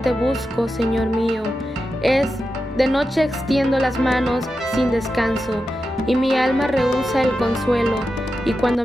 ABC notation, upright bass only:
X:1
M:4/4
L:1/8
Q:1/4=192
K:Am
V:1 name="Upright bass" clef=bass
C,,3 C,,3 D,,2- | D,,3 A,,,3 G,,,2- | G,,,3 C,,3 C,,2- | C,,3 E,,3 A,,,2- |
A,,,3 E,,3 D,,2- | D,,3 A,,,3 G,,,2- | G,,,3 G,,,3 A,,,2 |]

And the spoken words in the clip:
te busco, Señor mío. Es de noche extiendo las manos sin descanso, y mi alma rehúsa el consuelo, y cuando